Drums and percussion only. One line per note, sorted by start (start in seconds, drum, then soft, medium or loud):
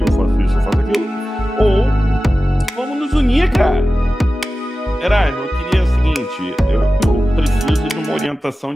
0.07 kick loud
0.72 kick medium
0.95 finger snap loud
2.25 kick medium
2.68 finger snap loud
3.55 kick loud
4.20 kick medium
4.43 finger snap loud
5.72 kick medium
6.16 finger snap loud
6.59 kick medium
7.02 kick loud
7.02 closed hi-hat medium
7.46 closed hi-hat medium
7.61 closed hi-hat medium
7.68 kick medium
7.76 closed hi-hat medium
7.90 finger snap loud
7.90 closed hi-hat soft
8.04 closed hi-hat soft
8.19 closed hi-hat soft